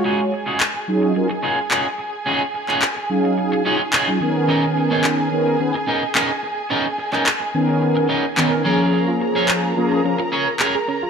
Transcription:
<<
  \new Staff \with { instrumentName = "Violin section" } { \time 4/4 \key ees \minor \tempo 4 = 108 <aes' aes''>1~ | <aes' aes''>1~ | <aes' aes''>1~ | <aes' aes''>1 |
<bes' bes''>1 | }
  \new Staff \with { instrumentName = "Synth arpeggio sound" } { \time 4/4 \key ees \minor r1 | r1 | r1 | r1 |
des'16 f'16 aes'16 bes'16 aes'16 aes'16 des'16 f'16 des'16 f'16 aes'16 bes'16 aes'16 aes'16 des'16 f'16 | }
  \new Staff \with { instrumentName = "Clean electric guitar" } { \time 4/4 \key ees \minor <des' ees' f' ges' aes'>16 r8 <des' ees' f' ges' aes'>16 r4. <des' ees' f' ges' aes'>16 r16 <des' ees' f' ges' aes'>16 r8. | <des' ees' f' ges' aes'>16 r8 <des' ees' f' ges' aes'>16 r4. <des' ees' f' ges' aes'>16 r16 <des' ees' f' ges' aes'>16 r8. | <b cis' dis' ais'>16 r8 <b cis' dis' aes'>16 r4. <b cis' dis' ais'>16 r16 <b cis' dis' ais'>16 r8. | <b cis' dis' ais'>16 r8 <b cis' dis' ais'>16 r4. <b cis' dis' ais'>16 r16 <b cis' dis' ais'>16 r16 <des' aes' bes'>8~ |
<des' aes' bes'>16 r8 <des' aes' bes'>16 r4. <des' aes' des''>16 r16 <des' aes' bes'>16 r8. | }
  \new Staff \with { instrumentName = "Analog polysynth" } { \time 4/4 \key ees \minor <aes f' ges' des''>8 r4 <ges des' ees' f' aes'>8 <ges des' f' bes'>16 r4. r16 | r4. <ges des' ees' aes' f''>4 <ges des' ees' f' aes'>16 r8 <ges des' ees' f' aes'>16 <ees ces' des' bes'>8~ | <ees ces' des' bes'>4. <dis b cis' ais'>8 <dis b cis' b'>16 r4. r16 | r4. <dis b cis' ais'>4 r8 <dis b cis' ais'>8 <f bes des' aes'>8~ |
<f bes des' aes'>4. <f bes des' aes'>8 <f bes des' bes'>16 r4. r16 | }
  \new DrumStaff \with { instrumentName = "Drums" } \drummode { \time 4/4 r4 hc4 r4 hc4 | r8. hc16 hc4 r4 hc4 | r4 hc4 r4 hc4 | r8. hc16 hc4 r4 hc4 |
r4 hc4 r4 hc4 | }
>>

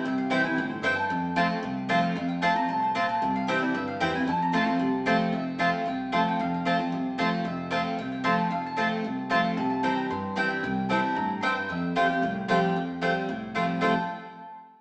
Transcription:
<<
  \new Staff \with { instrumentName = "Mandolin" } { \time 4/4 \key f \major \tempo 4 = 226 e''8 f''8 g''8 aes''8 g''8 c''8 e''8 a''8~ | a''2 r2 | f''8 g''8 a''8 bes''8 a''8 c''8 f''8 a''8 | g''8 f''8 e''8 d''8 e''8 f''8 g''8 aes''8 |
a''8 bes''8 c'''8 c'''4. r8 c''8 | e''4 f''4 g''4 a''8 g''8 | f''8 f''4 r2 c''8 | e''4 f''4 g''8 g''8 a''4 |
f''8 a''4 r2 f''8 | a''8 a''8 bes''8 bes''8 c'''4 c'''8 e''8 | g''4 a''4 bes''4 c'''8 c''8 | e''4 f''4 g''2~ |
g''2. r4 | a''8 r2. r8 | }
  \new Staff \with { instrumentName = "Mandolin" } { \time 4/4 \key f \major r4 <c' e' c'' g''>8 r4. <c' e' c'' g''>8 r8 | r4 <c' f' c'' a''>8 r4. <c' f' c'' a''>8 r8 | r4 <c' f' c'' a''>8 r4. <c' f' c'' a''>8 r8 | r4 <c' e' c'' g''>8 r4. <c' e' c'' g''>8 r8 |
r4 <c' f' c'' a''>8 r4. <c' f' c'' a''>8 r8 | r4 <c' f' c'' a''>8 r4. <c' f' c'' a''>8 r8 | r4 <c' f' c'' a''>8 r4. <c' f' c'' a''>8 r8 | r4 <c' f' c'' a''>8 r4. <c' f' c'' a''>8 r8 |
r4 <c' f' c'' a''>8 r4. <c' f' c'' a''>8 r8 | r4 <c' e' c'' g''>8 r4. <c' e' c'' g''>8 r8 | r4 <c' e' c'' g''>8 r4. <c' e' c'' g''>8 r8 | r4 <a f' c'' g''>8 r4. <a f' c'' g''>8 r8 |
r4 <a f' c'' g''>8 r4. <a f' c'' g''>8 r8 | <a f' c'' g''>8 r2. r8 | }
  \new Staff \with { instrumentName = "Steel-string acoustic guitar" } { \time 4/4 \key f \major << { r4 <e g c' e'>8 <c' e'>8 r2 | r4 <f a c' f'>4 r4 <f a c' f'>4 | r4 <f a c' f'>8 <c' f'>8 r2 | r4 <e g c' e'>8 <c' e'>8 r4 <e g c' e'>8 <c' e'>8 |
r4 <f a c' f'>8 <c' f'>8 r4 <f a c' f'>4 | r4 <f a c' f'>4 r4 <f a c' f'>4 | r4 <f a c' f'>8 <c' f'>8 r4 <f a c' f'>4 | r4 <f a c' f'>4 r4 <f a c' f'>4 |
r4 <f a c' f'>4 r4 <f a c' f'>4 | r4 <e g c' e'>4 r4 <e g c' e'>4 | r4 <e g c' e'>4 r2 | r4 <f g c' g'>8 <c' g'>8 r4 <f g c' g'>4 |
r4 <f g c' g'>4 r4 <f g c' g'>4 | <f, a, f g c' g'>8 r2. r8 | } \\ { c2 a,4 g,4 | f,2 c2 | f,2 a,4 bes,4 | c2 g,2 |
f,2 c2 | f,2 c2 | f,2 c2 | f,2 c2 |
f,2 c2 | c2 g,2 | c2 a,4 g,4 | f,2 a,2 |
f,2 a,2 | r1 | } >> }
  \new Staff \with { instrumentName = "Upright bass" } { \clef bass \time 4/4 \key f \major c,2 g,,2 | f,2 c,2 | f,2 c,2 | c,2 d,4 e,4 |
f,2 c,2 | f,,2 c,2 | f,,2 c,2 | f,,2 c,2 |
f,,2 c,2 | c,2 g,2 | c,2 g,2 | f,2 c,2 |
f,2 c,2 | f,,8 r2. r8 | }
>>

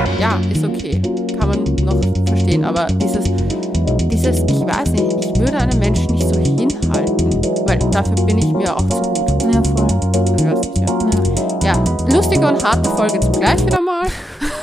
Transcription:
<<
  \new Staff \with { instrumentName = "Clean electric guitar" } { \time 4/4 \key fis \major \tempo 4 = 122 <cis' eis' ais'>2 <cis' eis' ais'>2 | <cis' eis' ais'>4 <cis' eis' ais'>4 <cis' eis' ais'>4. <gis dis' fis' b'>8~ | <gis dis' fis' b'>4 <gis dis' fis' b'>4 <gis dis' fis' b'>2 | <gis dis' fis' b'>2 <gis dis' fis' b'>2 |
<cis' eis' ais'>2 <cis' eis' ais'>2 | <cis' eis' ais'>2 <cis' eis' ais'>4. <dis' fis' b'>8 | <gis dis' fis' b'>4 <gis dis' fis' b'>4 <gis dis' fis' b'>2 | }
  \new Staff \with { instrumentName = "Clav" } { \time 4/4 \key fis \major <fis ais cis' eis'>8 <fis ais cis' eis'>8. <fis ais cis' eis'>16 r8 <fis ais cis' eis'>4 <fis ais cis' eis'>8. <fis ais cis' eis'>16 | r8 <fis ais cis' eis'>8. <fis ais cis' eis'>16 r8 <fis ais cis' eis'>4 <fis gis dis' e'>8. <fis gis dis' e'>16 | r8 <e fis gis dis'>8. <fis gis dis' e'>16 r8 <e fis gis dis'>4 <e fis gis dis'>8. <fis gis dis' e'>16 | r8 <e fis gis dis'>8. <fis gis dis' e'>16 r8 <e fis gis dis'>4 <e fis gis dis'>8. <fis gis dis' e'>16 |
r8 <fis ais cis' eis'>8. <fis ais cis' eis'>16 r8 <fis ais cis' eis'>4 <fis ais cis' eis'>8. <fis ais cis' eis'>16 | r8 <fis ais cis' eis'>8. <fis ais cis' eis'>16 r8 <fis ais cis' eis'>4 <fis gis dis' e'>8. <fis gis dis' e'>16 | r8 <e fis gis dis'>8. <fis gis dis' e'>16 r8 <e fis gis dis'>4 <e fis gis dis'>8. <fis gis dis' e'>16 | }
  \new Staff \with { instrumentName = "Fingered electric bass" } { \clef bass \time 4/4 \key fis \major fis,16 fis,8. dis16 r8 fis,16 r8. cis,16 r16 cis,16 cis,8 | fis,16 fis,8. dis16 r8 fis,16 r8 fis,16 fis,,16 r8 e,16 b,,16 | e,16 e,8. cis16 r8 e,16 r8. b,,16 r16 b,,16 b,,8 | e,16 e,8. cis16 r8 e,16 r8 e,16 e,,16 r8 b,,16 b,,16 |
fis,16 fis,8. dis16 r8 fis,16 r8. cis,16 r16 cis,16 cis,8 | fis,16 fis,8. dis16 r8 fis,16 r8 fis,16 fis,,16 r8 e,16 b,,16 | e,16 e,8. cis16 r8 e,16 r8. b,,16 r16 b,,16 b,,8 | }
  \new DrumStaff \with { instrumentName = "Drums" } \drummode { \time 4/4 <cymc hh>16 hh16 hh16 hh16 hh8 hh16 hh16 hh16 hh16 hh16 hh16 hh16 hh16 hh16 hh16 | hh16 hh16 hh16 hh16 hh8 hh16 hh16 hh16 hh16 hh16 hh16 hh16 hh16 hh16 hh16 | hh16 hh16 hh16 hh16 hh8 hh16 hh16 hh16 hh16 hh16 hh16 hh16 hh16 hh16 hh16 | hh16 hh16 hh16 hh16 hh16 hh16 hh16 hh16 hh16 hh16 hh16 hh16 hh16 hh16 hh16 hh16 |
hh16 hh16 hh16 hh16 hh8 hh16 hh16 hh16 hh16 hh16 hh16 hh16 hh16 hh16 hh16 | hh16 hh16 hh16 hh16 hh8 hh16 hh16 hh16 hh16 hh16 hh16 hh16 hh16 hh16 hh16 | hh16 hh16 hh16 hh16 hh8 hh16 hh16 hh16 hh16 hh16 hh16 hh16 hh16 hh16 hh16 | }
>>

